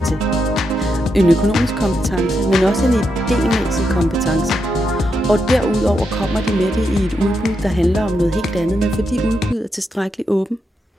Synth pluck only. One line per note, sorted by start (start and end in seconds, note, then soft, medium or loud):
0.20 0.43 G#3 loud
0.20 0.43 C4 loud
0.20 0.43 D#4 loud
0.20 0.43 C5 loud
0.70 0.92 G#3 medium
0.70 0.92 C4 medium
0.70 0.93 D#4 medium
0.70 0.93 C5 medium
1.19 1.42 G#3 loud
1.19 1.42 C4 medium
1.19 1.42 D#4 medium
1.19 1.42 D#5 loud
1.68 1.91 G#3 medium
1.68 1.91 C4 medium
1.68 1.91 D#4 medium
1.68 1.91 C5 medium
2.17 2.40 G3 loud
2.17 2.40 C4 medium
2.17 2.40 E4 medium
2.17 2.40 A#4 loud
2.67 2.89 G3 medium
2.67 2.89 C4 medium
2.67 2.89 E4 medium
2.67 2.89 A#4 loud
3.16 3.38 G3 loud
3.16 3.38 C4 medium
3.16 3.38 E4 medium
3.16 3.39 A#4 loud
3.65 3.87 G3 medium
3.65 3.88 C4 medium
3.65 3.88 E4 medium
3.65 3.88 C5 medium
4.14 4.37 G#3 loud
4.14 4.37 C4 loud
4.14 4.37 F4 loud
4.14 4.37 C5 loud
4.63 4.86 G#3 medium
4.63 4.86 C4 medium
4.63 4.86 F4 medium
4.63 4.86 G#4 loud
5.12 5.35 G#3 loud
5.12 5.35 C4 medium
5.12 5.35 F4 medium
5.12 5.35 C5 loud
5.62 5.84 G#3 medium
5.62 5.84 C4 medium
5.62 5.84 F4 medium
5.62 5.84 C5 medium
6.11 6.28 G#3 medium
6.11 6.28 D#4 medium
6.11 6.28 C5 loud
6.47 6.82 G#3 loud
6.47 6.82 D#4 medium
6.47 6.82 C5 loud
7.21 7.55 G#3 medium
7.21 7.55 D#4 medium
7.21 7.55 G#4 loud
7.94 8.12 G#3 medium
7.94 8.12 D#4 medium
7.94 8.12 C5 medium
8.32 8.38 D#4 medium
8.32 8.38 C5 loud
8.44 8.61 G#3 medium
8.44 8.61 D#4 medium
8.44 8.61 C5 medium
8.81 8.98 G#3 medium
8.81 8.98 D#4 medium
8.81 8.98 C5 loud
9.17 9.30 G#3 medium
9.17 9.30 D#4 medium
9.17 9.30 C5 loud
9.42 9.53 G#3 medium
9.42 9.53 D#4 medium
9.42 9.53 C5 loud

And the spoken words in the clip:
til. En økonomisk kompetence, men også en idémæssig kompetence. Og derudover kommer de med det i et udbud, der handler om noget helt andet, men fordi udbuddet er tilstrækkeligt åben,